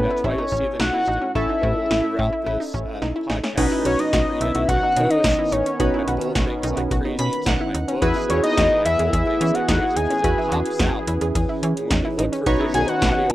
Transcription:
Already playing: C#4 E4 A4 B4
0.10 E4
0.24 A1 E4 C#5, kick
0.38 D#4
0.52 A1 C#4, kick
0.80 B1 D#4 F#5, snare
0.94 E4
1.08 A1 D#4
1.22 C#4
1.35 A1 C#4 E4 A4 E5, kick
1.49 D#4
1.63 A2 E4, kick
1.91 A1 E4, snare
2.19 A2 C#4, kick
2.33 E4
2.46 A1 E4
2.60 D#4
2.74 A1 C#4, kick
3.02 B1 D#4, snare
3.16 E4
3.30 A1 D#4, snare
3.44 C#4, snare
3.57 B1 D#3 B3 C#4 D#4 F#4 B4, kick, closed hi-hat, crash
3.72 E4
3.85 B1 F#4 C#5, closed hi-hat
3.99 D#5, closed hi-hat
4.13 B1 F#4, kick, snare, closed hi-hat
4.41 B1 D#4 E5, closed hi-hat
4.55 B1 F#4, closed hi-hat
4.69 B1 F#4 F#5, kick, closed hi-hat
4.83 D#4
4.96 B2 C#4, closed hi-hat
5.10 D#5, closed hi-hat
5.24 B1 D#4, kick, snare, closed hi-hat
5.39 E4
5.52 A1 D#4 C#5, closed hi-hat
5.66 C#4, closed hi-hat
5.80 B1 C#4 D#4 F#4 B4, kick, closed hi-hat
5.94 E4
6.08 B1 F#4, closed hi-hat
6.21 closed hi-hat
6.35 B1 F#4, kick, snare, closed hi-hat
6.63 B1 D#4, closed hi-hat
6.77 B1 F#4, closed hi-hat
6.91 B1 F#4, kick, closed hi-hat
7.05 D#4
7.19 B2 C#4 B5, closed hi-hat
7.33 closed hi-hat
7.46 B1 D#4 F#5, kick, snare, closed hi-hat
7.61 E4
7.74 D#2 D#4, closed hi-hat
7.88 C#4, closed hi-hat
8.02 E2 E3 B3 E4 F#4 G#4 B4, kick, closed hi-hat
8.16 E4
8.30 E2 F#4 C#5, closed hi-hat
8.44 D#5, closed hi-hat
8.57 E2 F#4, kick, snare, closed hi-hat
8.85 E2 E4 E5, closed hi-hat
8.99 E2 G#4, closed hi-hat
9.13 E2 G#4 E5, kick, closed hi-hat
9.27 E4
9.41 E3 C#4, closed hi-hat
9.55 F#5, closed hi-hat
9.68 E2 D#4, kick, snare, closed hi-hat
9.82 E4
9.96 D#2 D#4 G#5, closed hi-hat
10.10 C#4, closed hi-hat
10.24 E2 C#4 E4 F#4 G#4 B4, kick, closed hi-hat
10.38 E4
10.52 E2 F#4, closed hi-hat
10.66 closed hi-hat
10.79 E2 F#4, kick, snare, closed hi-hat
11.07 E2 E4, closed hi-hat
11.21 E2 G#4, closed hi-hat
11.35 E2 G#4, kick, closed hi-hat
11.49 E4
11.63 E3 C#4, closed hi-hat
11.77 closed hi-hat
11.91 E2 D#4, kick, snare, closed hi-hat
12.05 E4
12.19 A1 D#4, closed hi-hat
12.33 C#4, closed hi-hat
12.46 B1 D#3 B3 D#4 F#4 B4 C#5, kick, closed hi-hat
12.60 E4
12.74 B1 F#4 G#5, closed hi-hat
12.88 F#5, closed hi-hat
13.02 B1 F#4, kick, snare, closed hi-hat

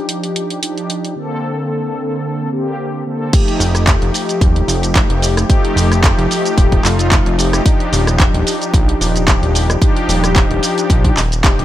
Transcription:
Already playing: F3 D4 D#4 G4
0.09 closed hi-hat
0.24 closed hi-hat
0.36 closed hi-hat
0.50 closed hi-hat
0.62 F3 D4 D#4 G4, closed hi-hat
0.78 closed hi-hat
0.90 closed hi-hat
1.05 closed hi-hat
1.16 D3 A#3 C4 A4
2.52 D3 A#3 C4 G4
3.06 D3 A#3 C4 A4
3.32 F3 A3 D#4 G4, kick, closed hi-hat, crash, shaker
3.48 closed hi-hat
3.60 F1, open hi-hat, shaker
3.75 cross-stick, closed hi-hat, shaker
3.87 kick, clap, closed hi-hat, shaker
4.02 F1, closed hi-hat
4.14 open hi-hat, shaker
4.29 closed hi-hat, shaker
4.41 D#1, kick, closed hi-hat, shaker
4.56 closed hi-hat
4.68 F1, open hi-hat, shaker
4.83 closed hi-hat, shaker
4.95 F3 A3 D#4 G4, kick, clap, closed hi-hat, shaker
5.10 F1, closed hi-hat
5.22 open hi-hat, shaker
5.37 cross-stick, closed hi-hat, shaker
5.49 F3 A3 D#4 G4, kick, closed hi-hat, shaker
5.65 closed hi-hat
5.76 F1, open hi-hat, shaker
5.92 cross-stick, closed hi-hat, shaker
6.04 kick, clap, closed hi-hat, shaker
6.18 F1, closed hi-hat
6.31 open hi-hat, shaker
6.46 closed hi-hat, shaker
6.58 D#1, kick, closed hi-hat, shaker
6.72 kick, closed hi-hat
6.84 F1 F3 A3 D#4 F4, clap, open hi-hat, shaker
6.99 closed hi-hat, shaker
7.12 kick, clap, closed hi-hat, shaker
7.26 F1, closed hi-hat
7.38 F3 A3 D#4 G4, open hi-hat, shaker
7.53 cross-stick, closed hi-hat, shaker
7.65 F3 D4 D#4 G4, kick, closed hi-hat, shaker
7.80 closed hi-hat
7.92 D#1, open hi-hat, shaker
8.07 cross-stick, closed hi-hat, shaker
8.20 kick, clap, closed hi-hat, shaker
8.34 D#1, closed hi-hat
8.47 open hi-hat, shaker
8.62 closed hi-hat, shaker
8.74 A#1, kick, closed hi-hat, shaker
8.89 closed hi-hat
9.00 D#1, open hi-hat, shaker
9.16 closed hi-hat, shaker
9.27 F3 D4 D#4 G4, kick, clap, closed hi-hat, shaker
9.42 D#1, closed hi-hat
9.55 open hi-hat, shaker
9.70 cross-stick, closed hi-hat, shaker
9.81 F3 D4 D#4 G4, kick, closed hi-hat, shaker
9.97 closed hi-hat
10.08 D#1, open hi-hat, shaker
10.24 cross-stick, closed hi-hat, shaker
10.36 kick, clap, closed hi-hat, shaker
10.50 D#1, closed hi-hat
10.63 open hi-hat, shaker
10.78 closed hi-hat, shaker
10.90 A#1, kick, closed hi-hat, shaker
11.04 kick, closed hi-hat
11.17 D#1, clap, open hi-hat, shaker
11.32 closed hi-hat, shaker
11.43 F3 D4 D#4 G4, kick, clap, closed hi-hat, shaker
11.59 D#1, closed hi-hat

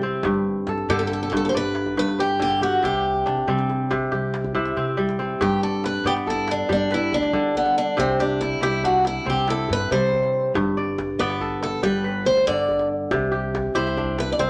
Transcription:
Already playing: C3 G3 E4 G4
0.02 C4, djembe slap, djembe tone
0.23 G1 G2, djembe slap, djembe bass
0.34 djembe tone
0.67 G2 A4, djembe slap
0.78 djembe tone
0.89 G2 D3 G4 A4
0.99 A4, djembe slap
1.07 A4, djembe slap, djembe tone
1.13 A4
1.23 A4
1.30 G2 A4, djembe slap, djembe bass
1.37 A4
1.45 A4
1.49 G1 C5
1.54 B4 D5, djembe tone
1.75 djembe slap
1.86 djembe tone, djembe bass
1.97 G2 B4
2.08 djembe slap
2.18 G2 G4
2.30 djembe tone
2.39 D3 G4, djembe bass
2.51 djembe slap
2.61 F#4 G4, djembe slap, djembe tone
2.83 C2 C3 G4, djembe slap, djembe bass
2.94 djembe tone
3.05 djembe slap
3.26 C3 D4, djembe slap
3.37 djembe tone, djembe bass
3.47 C3 G3 C4
3.58 djembe slap
3.70 djembe tone
3.91 C3, djembe slap, djembe bass
4.12 C2 G4, djembe slap, djembe tone
4.34 djembe slap
4.44 djembe slap, djembe tone, djembe bass
4.55 C3 E4
4.65 djembe slap
4.76 C3 C4
4.87 djembe tone
4.97 G3, djembe bass
5.09 djembe slap
5.19 C4, djembe tone
5.41 G2 G4, djembe slap, djembe tone, djembe bass
5.63 A4 D5
5.84 B4, djembe slap
6.04 G2 B3 G4 D5, djembe tone
6.16 djembe slap
6.27 E4 A4, djembe slap, djembe bass
6.48 D4, djembe slap
6.69 G2 G3 D4, djembe tone, djembe bass
6.91 E4 B4, djembe slap
7.12 D2 D4, djembe bass
7.23 djembe slap
7.33 D3 G3, djembe tone
7.55 B3, djembe bass
7.66 djembe slap
7.78 D4
7.97 C2 C3 C4, djembe slap, djembe tone, djembe bass
8.20 D4 G4
8.41 E4, djembe slap, djembe bass
8.61 C2 E4 G4, djembe tone
8.73 djembe slap
8.83 D4 F#4, djembe slap, djembe bass
9.05 E4, djembe slap
9.25 C2 C4, djembe tone, djembe bass
9.30 G4
9.48 E4 A4, djembe slap
9.69 G2, djembe bass
9.73 B4
9.80 djembe slap
9.91 C3 G3 C5, djembe tone
10.12 djembe bass
10.23 djembe slap
10.54 G1 G2, djembe slap, djembe tone, djembe bass
10.77 D5
10.98 djembe slap, djembe bass
11.19 G1 B3 B4 D5, djembe tone
11.30 djembe slap
11.41 A4, djembe slap, djembe bass
11.63 A4, djembe slap
11.83 G1 G3 B4, djembe tone, djembe bass
12.04 B4
12.25 D2 C5, djembe bass
12.37 djembe slap
12.47 G2 D3 D5, djembe tone
12.69 djembe bass
12.79 djembe slap
13.11 C2 C3, djembe slap, djembe tone, djembe bass
13.32 G4
13.55 djembe slap, djembe bass
13.75 C2 E4 G4 C5, djembe tone
13.87 djembe slap
13.97 D4, djembe slap, djembe bass
14.18 B4, djembe slap
14.32 D5
14.39 C2 C4 C5, djembe tone, djembe bass

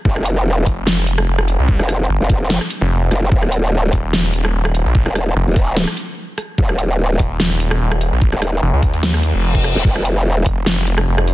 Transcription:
0.05 F1, kick
0.16 cross-stick
0.26 closed hi-hat
0.47 E1
0.66 F1, kick, closed hi-hat
0.87 snare
1.07 closed hi-hat
1.18 cross-stick
1.28 F1
1.39 cross-stick
1.48 closed hi-hat
1.59 C2
1.68 kick
1.79 F1, cross-stick
1.89 cross-stick, closed hi-hat
2.09 G1
2.20 F1
2.30 kick, closed hi-hat
2.50 snare
2.61 cross-stick
2.70 closed hi-hat
2.81 F1
3.11 F1, cross-stick, closed hi-hat
3.32 D#1, kick
3.43 cross-stick
3.52 closed hi-hat
3.74 D1
3.93 D#1, kick, closed hi-hat
4.13 snare
4.34 closed hi-hat
4.45 cross-stick
4.54 D#1
4.65 cross-stick
4.75 closed hi-hat
4.85 A#1
4.95 kick
5.06 D#1, cross-stick
5.15 cross-stick, closed hi-hat
5.36 F1
5.47 D#1
5.56 kick, closed hi-hat
5.77 snare
5.87 cross-stick
5.97 closed hi-hat
6.38 cross-stick, closed hi-hat
6.58 D#1, kick
6.69 cross-stick
6.79 closed hi-hat
7.00 D1
7.19 D#1, kick, closed hi-hat
7.40 snare
7.60 closed hi-hat
7.71 cross-stick
7.81 D#1
7.92 cross-stick
8.01 closed hi-hat
8.12 A#1
8.21 kick
8.32 D#1, cross-stick
8.42 cross-stick, closed hi-hat
8.62 F1
8.73 C#2
8.83 kick, closed hi-hat
8.94 D#2, closed hi-hat
9.03 snare, reverse cymbal
9.14 cross-stick
9.23 closed hi-hat
9.35 F1
9.55 kick
9.64 cross-stick, closed hi-hat
9.75 D#1
9.85 F1, kick
9.96 cross-stick
10.05 closed hi-hat
10.27 E1
10.46 F1, kick, closed hi-hat
10.66 snare
10.87 closed hi-hat
10.98 cross-stick
11.07 F1
11.18 cross-stick
11.28 closed hi-hat

